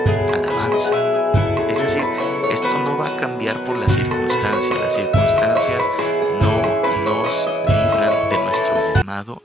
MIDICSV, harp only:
0, 0, Header, 1, 2, 480
1, 0, Start_track
1, 0, Tempo, 423729
1, 71, Time_signature, 3, 2, 24, 8
1, 10216, End_track
2, 0, Start_track
2, 0, Title_t, "Harp"
2, 0, Program_c, 0, 46
2, 0, Note_on_c, 0, 69, 87
2, 0, Note_on_c, 0, 71, 89
2, 0, Note_on_c, 0, 73, 98
2, 0, Note_on_c, 0, 75, 88
2, 0, Note_on_c, 0, 78, 110
2, 73, Note_on_c, 0, 68, 92
2, 141, Note_off_c, 0, 69, 0
2, 473, Note_off_c, 0, 78, 0
2, 559, Note_off_c, 0, 71, 0
2, 563, Note_on_c, 0, 71, 76
2, 829, Note_off_c, 0, 75, 0
2, 833, Note_on_c, 0, 75, 86
2, 956, Note_on_c, 0, 78, 72
2, 1055, Note_on_c, 0, 76, 101
2, 1123, Note_off_c, 0, 75, 0
2, 1543, Note_on_c, 0, 64, 105
2, 1563, Note_off_c, 0, 73, 0
2, 1791, Note_off_c, 0, 68, 0
2, 1796, Note_on_c, 0, 68, 76
2, 2027, Note_on_c, 0, 69, 83
2, 2095, Note_off_c, 0, 68, 0
2, 2283, Note_off_c, 0, 71, 0
2, 2287, Note_on_c, 0, 71, 74
2, 2491, Note_on_c, 0, 73, 79
2, 2754, Note_off_c, 0, 73, 0
2, 2759, Note_on_c, 0, 73, 78
2, 2777, Note_off_c, 0, 78, 0
2, 2991, Note_off_c, 0, 71, 0
2, 2996, Note_on_c, 0, 71, 95
2, 3007, Note_off_c, 0, 76, 0
2, 4406, Note_on_c, 0, 66, 86
2, 4502, Note_off_c, 0, 64, 0
2, 4515, Note_off_c, 0, 69, 0
2, 4652, Note_on_c, 0, 69, 76
2, 4860, Note_off_c, 0, 71, 0
2, 4864, Note_on_c, 0, 71, 84
2, 4925, Note_off_c, 0, 73, 0
2, 5124, Note_on_c, 0, 73, 83
2, 5333, Note_on_c, 0, 75, 104
2, 5606, Note_off_c, 0, 75, 0
2, 5610, Note_on_c, 0, 75, 76
2, 5815, Note_on_c, 0, 76, 112
2, 5883, Note_off_c, 0, 75, 0
2, 6073, Note_on_c, 0, 75, 77
2, 6141, Note_off_c, 0, 76, 0
2, 6284, Note_off_c, 0, 73, 0
2, 6288, Note_on_c, 0, 73, 95
2, 6550, Note_off_c, 0, 71, 0
2, 6555, Note_on_c, 0, 71, 94
2, 6779, Note_on_c, 0, 68, 90
2, 6847, Note_off_c, 0, 69, 0
2, 7036, Note_off_c, 0, 68, 0
2, 7040, Note_on_c, 0, 68, 79
2, 7108, Note_off_c, 0, 68, 0
2, 7167, Note_off_c, 0, 66, 0
2, 7250, Note_on_c, 0, 64, 96
2, 7318, Note_off_c, 0, 75, 0
2, 7516, Note_on_c, 0, 68, 78
2, 7735, Note_off_c, 0, 71, 0
2, 7739, Note_on_c, 0, 71, 101
2, 7991, Note_off_c, 0, 73, 0
2, 7995, Note_on_c, 0, 73, 91
2, 8200, Note_on_c, 0, 75, 105
2, 8268, Note_off_c, 0, 64, 0
2, 8453, Note_off_c, 0, 75, 0
2, 8458, Note_on_c, 0, 75, 97
2, 8684, Note_on_c, 0, 76, 102
2, 8752, Note_off_c, 0, 75, 0
2, 8940, Note_on_c, 0, 75, 85
2, 9008, Note_off_c, 0, 76, 0
2, 9142, Note_off_c, 0, 73, 0
2, 9146, Note_on_c, 0, 73, 99
2, 9408, Note_off_c, 0, 71, 0
2, 9412, Note_on_c, 0, 71, 91
2, 9641, Note_on_c, 0, 69, 97
2, 9709, Note_off_c, 0, 68, 0
2, 9909, Note_off_c, 0, 69, 0
2, 9913, Note_on_c, 0, 69, 86
2, 10136, Note_on_c, 0, 78, 125
2, 10216, Note_off_c, 0, 69, 0
2, 10216, Note_off_c, 0, 71, 0
2, 10216, Note_off_c, 0, 73, 0
2, 10216, Note_off_c, 0, 75, 0
2, 10216, Note_off_c, 0, 78, 0
2, 10216, End_track
0, 0, End_of_file